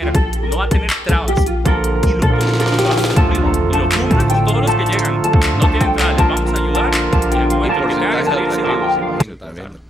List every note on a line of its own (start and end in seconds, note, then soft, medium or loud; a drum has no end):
0.00 0.12 D2 loud
0.00 0.17 D3 medium
0.00 0.16 F3 medium
0.00 0.17 A3 medium
0.00 0.13 F4 medium
0.00 0.16 F4 medium
0.00 0.17 A4 medium
0.14 0.69 A#1 loud
0.14 0.41 A4 loud
0.14 kick loud
0.14 closed hi-hat medium
0.33 closed hi-hat medium
0.43 0.69 A#4 medium
0.52 closed hi-hat medium
0.71 0.89 A#1 loud
0.71 1.07 A4 medium
0.71 kick loud
0.71 closed hi-hat medium
0.90 clap loud
0.90 closed hi-hat medium
1.09 1.36 A#1 loud
1.09 1.26 A4 medium
1.09 kick medium
1.09 closed hi-hat medium
1.28 1.45 G4 medium
1.28 closed hi-hat medium
1.37 1.64 A#1 loud
1.37 kick medium
1.46 1.64 F4 medium
1.46 closed hi-hat medium
1.64 2.02 A#1 loud
1.64 2.05 D3 loud
1.64 2.05 F3 medium
1.64 2.06 A#3 medium
1.64 2.06 F4 medium
1.64 1.92 A4 loud
1.64 2.07 A#4 loud
1.64 kick loud
1.64 closed hi-hat medium
1.84 closed hi-hat medium
1.94 2.21 A#4 medium
2.03 2.21 A#1 loud
2.03 kick loud
2.03 closed hi-hat medium
2.22 3.13 A#2 loud
2.22 2.58 A4 medium
2.22 kick loud
2.22 closed hi-hat medium
2.29 2.48 D3 medium
2.29 2.48 F3 medium
2.29 2.49 A#3 medium
2.29 2.49 F4 medium
2.29 2.50 A#4 medium
2.41 snare medium
2.41 closed hi-hat medium
2.47 snare medium
2.54 2.93 D3 medium
2.54 snare medium
2.58 2.94 F3 medium
2.58 2.94 A#3 medium
2.58 2.95 F4 medium
2.58 2.77 A4 medium
2.58 2.95 A#4 medium
2.58 snare medium
2.58 closed hi-hat medium
2.66 snare medium
2.72 snare medium
2.78 2.96 G4 medium
2.78 snare medium
2.78 closed hi-hat medium
2.85 snare medium
2.91 snare medium
2.97 3.15 F4 medium
2.97 snare medium
2.97 open hi-hat medium
3.04 snare loud
3.10 snare medium
3.15 3.65 D2 loud
3.15 3.33 D3 loud
3.15 6.15 D3 medium
3.15 3.33 F3 loud
3.15 3.34 A3 loud
3.15 9.23 D4 medium
3.15 9.23 F4 medium
3.15 3.34 F4 loud
3.15 6.15 A4 medium
3.15 3.35 A4 loud
3.15 3.43 A5 loud
3.15 kick loud
3.15 closed hi-hat medium
3.15 impact medium
3.35 closed hi-hat medium
3.43 3.61 D3 medium
3.43 3.62 F3 medium
3.43 3.62 A3 medium
3.43 3.63 F4 medium
3.43 3.63 A4 medium
3.43 3.71 A#5 medium
3.54 closed hi-hat medium
3.64 4.08 F2 loud
3.71 3.95 D3 medium
3.71 3.96 F3 medium
3.71 3.96 A3 medium
3.71 3.97 F4 medium
3.71 4.09 A5 loud
3.71 closed hi-hat medium
3.75 3.97 A4 medium
3.92 clap loud
3.92 closed hi-hat medium
4.09 5.20 A2 loud
4.09 4.44 D3 medium
4.09 4.45 F3 medium
4.09 4.45 A3 medium
4.09 4.46 F4 medium
4.09 4.46 A4 medium
4.09 4.28 A5 medium
4.09 kick medium
4.09 closed hi-hat soft
4.20 closed hi-hat medium
4.30 4.47 G5 medium
4.30 closed hi-hat medium
4.48 4.66 F5 medium
4.48 closed hi-hat medium
4.65 5.07 D3 loud
4.65 5.07 F3 medium
4.65 5.08 A3 loud
4.65 5.08 F4 medium
4.65 5.09 A4 loud
4.65 4.94 A5 loud
4.65 closed hi-hat medium
4.86 closed hi-hat soft
4.93 5.22 A#5 medium
4.93 closed hi-hat medium
4.99 closed hi-hat medium
5.05 closed hi-hat medium
5.24 5.59 A5 loud
5.24 closed hi-hat medium
5.32 5.54 D2 loud
5.32 5.50 D3 medium
5.32 5.50 F3 medium
5.32 5.51 A3 medium
5.32 5.51 F4 medium
5.32 5.52 A4 medium
5.32 kick loud
5.43 clap loud
5.43 closed hi-hat medium
5.52 5.61 A2 loud
5.60 5.80 D2 loud
5.60 5.96 D3 medium
5.60 5.96 F3 medium
5.60 5.96 A3 medium
5.60 5.97 F4 medium
5.60 5.98 A4 medium
5.60 5.79 A5 medium
5.60 kick medium
5.60 closed hi-hat medium
5.81 6.17 C2 loud
5.81 5.98 G5 medium
5.81 kick medium
5.81 closed hi-hat medium
5.99 6.17 F5 medium
5.99 clap loud
5.99 closed hi-hat medium
6.16 7.09 A#1 loud
6.16 6.34 D3 loud
6.16 6.35 F3 medium
6.16 6.35 A#3 medium
6.16 6.36 F4 medium
6.16 9.17 A#4 medium
6.16 6.36 A#4 loud
6.16 6.45 A5 loud
6.16 kick loud
6.16 closed hi-hat medium
6.37 closed hi-hat medium
6.44 6.63 D3 medium
6.44 6.63 F3 medium
6.44 6.64 A#3 medium
6.44 6.64 F4 medium
6.44 6.65 A#4 medium
6.44 6.73 A#5 medium
6.56 closed hi-hat medium
6.73 6.97 D3 medium
6.73 6.97 F3 medium
6.73 6.98 A#3 medium
6.73 6.98 F4 medium
6.73 6.99 A#4 medium
6.73 7.10 A5 medium
6.73 closed hi-hat medium
6.93 clap loud
6.93 closed hi-hat medium
7.10 7.67 A#1 loud
7.10 7.46 D3 medium
7.10 7.46 F3 medium
7.10 7.47 A#3 medium
7.10 7.47 F4 medium
7.10 7.48 G4 medium
7.10 7.30 A5 medium
7.10 kick medium
7.10 closed hi-hat soft
7.22 closed hi-hat medium
7.31 7.49 G5 medium
7.31 closed hi-hat medium
7.50 7.68 F5 medium
7.50 closed hi-hat medium
7.68 8.09 D3 loud
7.68 8.09 F3 loud
7.68 8.10 A#3 loud
7.68 8.10 F4 loud
7.68 8.11 A#4 loud
7.68 7.96 A5 loud
7.98 8.24 A#5 medium
8.26 8.61 A5 medium
8.33 8.51 D3 medium
8.33 8.52 F3 medium
8.33 8.52 A#3 medium
8.33 8.53 F4 medium
8.33 8.53 A#4 medium
8.61 8.97 D3 medium
8.61 8.97 F3 medium
8.61 8.98 A#3 medium
8.61 8.98 F4 medium
8.61 8.99 A#4 medium
8.61 8.81 A5 medium
8.82 8.99 G5 medium
9.01 9.19 F5 medium
9.18 9.23 D3 loud
9.18 9.23 F3 loud